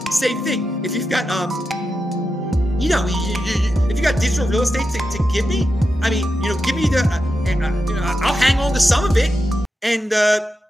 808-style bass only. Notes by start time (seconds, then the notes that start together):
2.53 A#1
3.55 A#1
3.76 A#1
4.17 C2
5.20 C2
5.61 C2
5.82 D2
6.84 F2
7.05 D2
7.46 G1
8.49 G1
8.90 G1
9.10 A#1